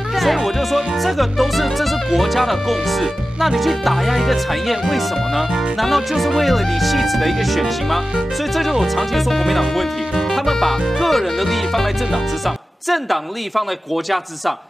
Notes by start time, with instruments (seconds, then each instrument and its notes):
Already playing: upright bass A#1
0.04 alto saxophone A#4
0.20 accordion D4 F4 A#4, alto saxophone G4, high conga, short guiro
0.37 alto saxophone F4, short guiro
0.54 upright bass D2, high conga, low conga, long guiro
0.86 upright bass F2, accordion D4 F4 A#4, high conga, short guiro
1.03 short guiro
1.19 upright bass G1, high conga, long guiro
1.36 alto saxophone D5
1.52 accordion D4 G4 A#4, alto saxophone F5, high conga, short guiro
1.69 alto saxophone D5, short guiro
1.86 upright bass A#1, alto saxophone F5, high conga, low conga, long guiro
2.02 alto saxophone C5
2.18 upright bass D2, accordion D4 G4 A#4, alto saxophone D5, high conga, low conga, short guiro
2.35 alto saxophone D5, short guiro
2.51 upright bass G1, cowbell, high conga, long guiro
2.84 accordion D4 G4 A#4, high conga, short guiro
3.01 short guiro
3.18 upright bass A#1, cowbell, high conga, low conga, long guiro
3.51 upright bass D2, accordion D4 G4 A#4, high conga, short guiro
3.67 alto saxophone G4, short guiro
3.83 upright bass C2, cowbell, high conga, long guiro
4.00 alto saxophone A#4
4.17 accordion D#4 G4 C5, high conga, short guiro
4.33 alto saxophone C5, short guiro
4.50 upright bass D#2, cowbell, high conga, low conga, long guiro
4.66 alto saxophone F5
4.82 upright bass G2, accordion D#4 G4 C5, alto saxophone G5, high conga, low timbale, short guiro
4.99 alto saxophone F5, short guiro
5.16 upright bass A#1, cowbell, high conga, long guiro
5.49 accordion D4 F4 A#4, high conga, short guiro
5.66 short guiro
5.82 upright bass D2, alto saxophone G4, cowbell, high conga, low conga, long guiro
5.99 alto saxophone C5
6.15 upright bass F2, accordion D4 F4 A#4, alto saxophone D5, high conga, short guiro
6.31 alto saxophone F5, short guiro
6.48 upright bass G1, cowbell, high conga, long guiro
6.64 alto saxophone G5
6.80 accordion D4 G4 A#4, alto saxophone G5, high conga, high timbale, short guiro
6.92 high timbale
6.98 low conga, short guiro
7.03 high timbale
7.14 upright bass A#1, cowbell, low conga, low timbale, long guiro
7.25 high timbale
7.31 low conga
7.37 low timbale
7.47 upright bass D2, accordion D4 G4 A#4, alto saxophone D4, low conga, low timbale, short guiro
7.58 low timbale
7.64 alto saxophone F4, low conga, short guiro
7.70 low timbale
7.80 upright bass G1, alto saxophone G4, cowbell, high conga, long guiro
8.13 accordion D4 G4 A#4, alto saxophone A#4, cowbell, high conga, short guiro
8.30 alto saxophone C5, short guiro
8.46 upright bass A#1, alto saxophone G4, cowbell, high conga, long guiro
8.64 alto saxophone G4
8.79 upright bass D2, accordion D4 G4 A#4, alto saxophone G4, cowbell, high conga, short guiro
8.96 alto saxophone G4, short guiro
9.13 upright bass C2, alto saxophone D#4, cowbell, high conga, long guiro
9.29 alto saxophone D#4, low conga
9.46 accordion D#4 G4 C5, cowbell, high conga, short guiro
9.62 short guiro
9.78 upright bass D#2, cowbell, high conga, long guiro
10.12 upright bass G2, accordion D#4 G4 C5, alto saxophone D#4, cowbell, high conga, low conga, short guiro
10.29 alto saxophone G4, short guiro
10.45 upright bass A#1, alto saxophone A#4, cowbell, high conga, long guiro
10.77 accordion D4 F4 A#4, alto saxophone C5, cowbell, high conga, short guiro
10.95 alto saxophone D5, short guiro
11.11 upright bass D2, alto saxophone A#4, cowbell, high conga, long guiro
11.29 alto saxophone A#4
11.44 upright bass F2, accordion D4 F4 A#4, alto saxophone A#4, cowbell, high conga, short guiro
11.61 alto saxophone A#4, short guiro
11.77 upright bass G1, alto saxophone G4, cowbell, high conga, long guiro
11.94 alto saxophone G4, low conga
12.10 accordion D4 G4 A#4, cowbell, high conga, short guiro
12.28 short guiro
12.43 upright bass A#1, cowbell, high conga, long guiro